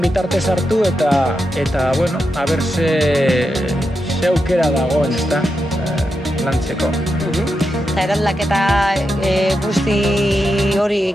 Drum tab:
HH |xxxxxxxxxxxxxxxx|xxxxxxxxxxxxxxxx|xxxxxxxxxxxxxxxx|xxxxxxxxxxxxxxxx|
SD |--------o-------|--------o-------|--------o-------|--------o-------|
BD |o-----------o---|o-----------o---|o-----------o---|o---------------|

HH |xxxxxxxxxxxxxxxx|
SD |--------o-------|
BD |o-----------o---|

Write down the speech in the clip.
bitartez hartu eta eta bueno, a ber ze, ze aukera dagoen, ezta? E, lantzeko. Mhm. Eta eraldaketa e, guzti hori